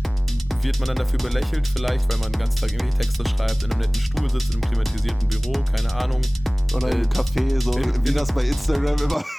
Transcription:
0.05 kick loud
0.05 closed hi-hat loud
0.17 0.27 F#1 medium
0.17 closed hi-hat medium
0.28 0.39 F#1 loud
0.28 open hi-hat loud
0.39 0.50 F#1 medium
0.39 closed hi-hat medium
0.51 kick loud
0.51 closed hi-hat medium
0.63 0.73 F#1 medium
0.63 closed hi-hat medium
0.73 0.85 F#1 loud
0.73 open hi-hat loud
0.85 0.96 F#1 medium
0.85 closed hi-hat medium
0.97 kick loud
0.97 closed hi-hat medium
1.08 1.19 F#1 medium
1.08 closed hi-hat medium
1.19 1.31 F#1 loud
1.19 kick medium
1.19 open hi-hat loud
1.31 1.42 F#1 medium
1.31 closed hi-hat medium
1.42 kick loud
1.42 closed hi-hat loud
1.54 1.64 F#1 medium
1.54 closed hi-hat medium
1.65 1.76 F#1 loud
1.65 open hi-hat loud
1.77 1.88 F#1 medium
1.77 closed hi-hat medium
1.88 kick loud
1.88 closed hi-hat loud
2.00 2.10 F#1 medium
2.00 closed hi-hat medium
2.11 2.22 F#1 loud
2.11 open hi-hat loud
2.23 2.34 F#1 medium
2.23 closed hi-hat medium
2.34 kick loud
2.34 closed hi-hat medium
2.46 2.56 F#1 medium
2.46 closed hi-hat medium
2.57 2.68 F#1 loud
2.57 open hi-hat loud
2.68 2.79 F#1 medium
2.68 closed hi-hat medium
2.80 kick loud
2.80 closed hi-hat medium
2.91 3.02 F#1 medium
2.91 closed hi-hat medium
3.03 3.14 F#1 loud
3.03 open hi-hat loud
3.15 3.25 F#1 medium
3.15 closed hi-hat medium
3.25 kick loud
3.25 closed hi-hat loud
3.37 3.48 F#1 medium
3.37 closed hi-hat medium
3.48 3.60 F#1 loud
3.48 open hi-hat loud
3.60 3.71 F#1 medium
3.60 closed hi-hat medium
3.71 kick loud
3.71 closed hi-hat loud
3.83 3.94 F#1 medium
3.83 closed hi-hat medium
3.94 4.06 F#1 loud
3.94 open hi-hat loud
4.06 4.17 F#1 medium
4.06 closed hi-hat medium
4.17 kick loud
4.17 closed hi-hat medium
4.29 4.40 F#1 medium
4.29 closed hi-hat medium
4.40 4.51 F#1 medium
4.40 open hi-hat loud
4.52 4.63 F#1 medium
4.52 closed hi-hat medium
4.63 kick loud
4.63 closed hi-hat medium
4.75 4.85 F#1 medium
4.75 closed hi-hat medium
4.86 4.97 F#1 loud
4.86 kick medium
4.86 open hi-hat loud
4.98 5.09 F#1 medium
4.98 closed hi-hat soft
5.09 kick loud
5.09 closed hi-hat medium
5.21 5.31 F#1 medium
5.21 closed hi-hat soft
5.32 5.43 F#1 loud
5.32 open hi-hat loud
5.43 5.54 F#1 medium
5.43 closed hi-hat medium
5.54 kick loud
5.54 closed hi-hat medium
5.66 5.77 F#1 medium
5.66 closed hi-hat medium
5.77 5.89 F#1 loud
5.77 open hi-hat loud
5.89 6.00 F#1 medium
5.89 closed hi-hat soft
6.00 kick loud
6.00 closed hi-hat medium
6.12 6.23 F#1 medium
6.12 closed hi-hat soft
6.23 6.34 F#1 loud
6.23 open hi-hat loud
6.35 6.46 F#1 medium
6.35 closed hi-hat soft
6.46 kick loud
6.46 closed hi-hat medium
6.58 6.68 F#1 medium
6.58 closed hi-hat medium
6.69 6.80 F#1 loud
6.69 open hi-hat loud
6.81 6.92 F#1 medium
6.81 closed hi-hat soft
6.92 kick loud
6.92 closed hi-hat medium
7.04 7.14 F#1 medium
7.04 closed hi-hat soft
7.15 7.26 F#1 loud
7.15 open hi-hat loud
7.27 7.37 F#1 medium
7.27 closed hi-hat soft
7.38 kick loud
7.38 closed hi-hat medium
7.49 7.60 F#1 medium
7.49 closed hi-hat soft
7.60 7.72 F#1 loud
7.60 open hi-hat loud
7.72 7.83 F#1 medium
7.72 closed hi-hat soft
7.83 kick loud
7.83 closed hi-hat medium
7.95 8.06 F#1 medium
7.95 closed hi-hat soft
8.06 8.17 F#1 loud
8.06 open hi-hat loud
8.18 8.29 F#1 medium
8.18 closed hi-hat soft
8.29 kick loud
8.29 closed hi-hat medium
8.41 8.52 F#1 medium
8.41 closed hi-hat soft
8.52 8.63 F#1 loud
8.52 kick medium
8.52 open hi-hat loud
8.64 8.75 F#1 medium
8.64 closed hi-hat soft
8.75 kick loud
8.75 closed hi-hat medium
8.87 8.97 F#1 medium
8.87 closed hi-hat soft
8.98 9.09 F#1 loud
8.98 open hi-hat loud
9.10 9.14 F#1 medium
9.10 closed hi-hat soft

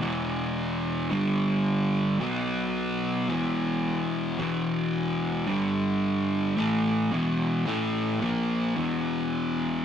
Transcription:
0.01 1.09 E2 loud
0.01 1.10 B2 loud
0.01 1.10 E3 loud
1.11 2.18 G2 loud
1.11 2.19 D3 loud
1.11 2.19 G3 loud
2.19 3.27 B2 medium
2.19 3.28 F#3 loud
2.19 3.28 B3 loud
3.28 4.37 E2 medium
3.28 4.37 B2 loud
3.28 4.37 E3 loud
4.39 5.46 E2 medium
4.39 5.47 B2 loud
4.39 5.47 E3 loud
5.47 6.55 G2 loud
5.47 6.55 D3 loud
5.47 6.56 G3 loud
6.56 7.10 A2 loud
6.56 7.10 E3 loud
6.56 7.10 A3 loud
7.11 7.65 E2 loud
7.11 7.65 B2 loud
7.11 7.65 E3 loud
7.66 8.19 A2 loud
7.66 8.20 E3 loud
7.66 8.20 A3 loud
8.20 8.74 A#2 loud
8.20 8.74 F3 loud
8.20 8.74 A#3 loud
8.75 9.83 E2 medium
8.75 9.83 B2 loud
8.75 9.84 E3 loud

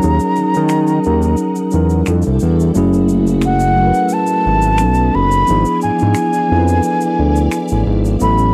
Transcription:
0.00 0.53 F#3 loud
0.00 0.55 C#4 loud
0.00 0.03 D#4 medium
0.00 2.03 D#4 medium
0.00 0.47 D#4 loud
0.00 0.48 G#4 loud
0.00 0.57 A#4 medium
0.00 2.03 A#4 medium
0.00 2.04 D#5 medium
0.00 2.03 F#5 medium
0.00 2.03 A#5 medium
0.00 shaker medium
0.04 0.20 D#2 loud
0.20 shaker soft
0.36 0.45 D#3 soft
0.36 shaker soft
0.53 1.00 D#3 medium
0.53 1.57 F#3 medium
0.53 1.57 C#4 medium
0.53 1.58 D#4 medium
0.53 shaker soft
0.57 1.59 A#4 medium
0.69 finger snap medium
0.69 shaker medium
0.87 shaker soft
1.04 1.36 D#2 loud
1.04 shaker soft
1.22 shaker soft
1.37 shaker medium
1.56 shaker soft
1.71 2.03 E2 medium
1.71 2.06 F#3 medium
1.71 2.06 C#4 medium
1.71 2.07 D#4 medium
1.71 shaker soft
1.76 2.08 A#4 loud
1.90 shaker soft
2.06 2.24 F2 medium
2.06 2.66 G3 medium
2.06 2.67 D4 medium
2.06 2.74 E4 medium
2.06 2.67 E4 medium
2.06 2.74 A4 medium
2.06 2.74 D5 medium
2.06 2.74 G5 medium
2.06 finger snap medium
2.06 shaker medium
2.10 2.68 A4 medium
2.22 shaker soft
2.27 2.40 C2 medium
2.39 2.72 E2 medium
2.39 shaker soft
2.60 shaker soft
2.74 3.92 F#1 loud
2.74 3.64 F#3 loud
2.74 4.77 A3 medium
2.74 3.64 A3 loud
2.74 3.65 C#4 loud
2.74 3.65 E4 loud
2.74 4.77 F#4 medium
2.74 4.77 E5 medium
2.74 4.76 F#5 medium
2.74 shaker medium
2.78 3.66 G#4 loud
2.93 shaker soft
3.09 shaker soft
3.27 shaker soft
3.41 4.15 F#5 loud
3.41 finger snap medium
3.41 shaker medium
3.60 shaker medium
3.77 4.77 F#3 medium
3.77 4.80 A3 medium
3.77 4.80 C#4 medium
3.77 4.80 E4 medium
3.81 3.86 A#4 medium
3.87 4.84 B4 medium
3.94 shaker medium
4.09 5.16 A5 loud
4.09 shaker medium
4.27 shaker medium
4.46 4.83 G#1 medium
4.62 shaker soft
4.78 5.11 B1 loud
4.78 5.38 F#3 medium
4.78 5.39 B3 medium
4.78 5.46 C#4 medium
4.78 5.40 C#4 medium
4.78 5.40 D#4 medium
4.78 5.46 B4 medium
4.78 5.46 D#5 medium
4.78 5.46 A5 medium
4.78 finger snap medium
4.78 shaker medium
4.83 5.41 A4 medium
4.94 shaker medium
5.15 5.44 F#1 loud
5.15 5.82 B5 loud
5.31 shaker medium
5.46 5.91 F3 loud
5.46 5.92 B3 medium
5.46 5.93 D4 medium
5.46 8.17 E4 medium
5.46 5.93 E4 medium
5.46 8.17 D5 medium
5.46 8.18 F5 medium
5.46 8.17 G#5 medium
5.46 shaker medium
5.50 5.65 G#1 loud
5.50 5.94 G#4 loud
5.65 shaker medium
5.81 5.91 G#2 soft
5.81 7.82 G#5 loud
5.81 shaker soft
5.98 6.42 F3 medium
5.98 6.43 B3 medium
5.98 6.43 D4 medium
5.98 6.44 E4 medium
5.98 shaker soft
6.02 6.15 G#2 loud
6.02 6.44 G#4 medium
6.15 finger snap medium
6.15 shaker medium
6.33 shaker soft
6.48 6.81 F2 loud
6.48 7.68 F3 medium
6.48 7.68 B3 medium
6.48 7.69 D4 medium
6.48 7.69 E4 medium
6.52 6.58 A4 medium
6.59 7.73 B4 medium
6.68 shaker soft
6.83 shaker medium
7.01 shaker soft
7.19 7.49 D2 medium
7.36 shaker soft
7.51 finger snap medium
7.51 shaker medium
7.68 7.85 A1 medium
7.68 shaker soft
7.87 8.17 G#1 loud
8.05 shaker soft
8.19 8.53 A1 loud
8.19 8.53 F#3 medium
8.19 8.53 B3 medium
8.19 8.53 C#4 medium
8.19 8.53 E4 medium
8.19 8.53 B4 medium
8.19 8.53 E5 medium
8.19 8.53 F#5 medium
8.19 8.53 B5 loud
8.19 shaker medium
8.23 8.53 A4 loud
8.38 shaker soft

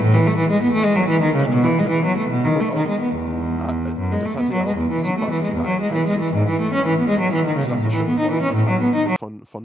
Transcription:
0.02 0.14 A2 medium
0.14 0.26 E3 medium
0.27 0.38 A3 medium
0.37 0.49 E3 medium
0.50 0.61 G#3 medium
0.62 0.73 B3 medium
0.72 0.85 A3 medium
0.84 0.97 G#3 medium
0.96 1.10 F#3 medium
1.09 1.23 E3 medium
1.22 1.37 D#3 medium
1.35 1.50 C#3 medium
1.49 1.64 B2 medium
1.64 1.78 E3 medium
1.79 1.92 G#3 medium
1.90 2.04 E3 medium
2.05 2.18 F#3 medium
2.17 2.31 A3 medium
2.29 2.44 B2 medium
2.45 2.59 D#3 medium
2.60 2.73 A3 medium
2.75 2.87 D#3 medium
2.88 3.01 G#3 medium
3.01 3.14 B3 medium
3.15 3.97 E2 medium
3.99 4.12 F#2 medium
4.12 4.26 G#3 medium
4.25 4.40 A3 medium
4.37 4.53 B3 medium
4.53 4.67 F#3 soft
4.66 4.80 G#3 soft
4.77 4.92 E2 medium
4.92 5.05 E3 medium
5.05 5.18 F#3 medium
5.18 5.31 A3 medium
5.30 5.44 E3 soft
5.43 5.56 G#3 medium
5.55 5.68 E2 medium
5.67 5.80 F#3 medium
5.81 5.94 G#3 medium
5.93 6.07 E3 medium
6.07 6.21 G#3 medium
6.20 6.34 E3 medium
6.34 6.47 G#2 medium
6.49 6.61 E3 medium
6.61 6.73 A3 medium
6.74 6.85 C#4 medium
6.86 6.98 E3 medium
6.99 7.10 B3 medium
7.08 7.21 G#3 medium
7.20 7.33 F#3 medium
7.32 7.45 E3 medium
7.45 7.58 D#3 medium
7.57 7.69 C#3 medium
7.68 7.81 B2 medium
7.80 7.93 A2 medium
7.94 8.06 E3 medium
8.07 8.18 B3 medium
8.19 8.31 D#4 medium
8.31 8.43 E3 medium
8.43 8.55 C#4 medium
8.53 8.67 A2 medium
8.69 8.81 F#3 medium
8.81 8.94 B3 medium
8.95 9.09 D#4 medium
9.09 9.16 F#3 medium

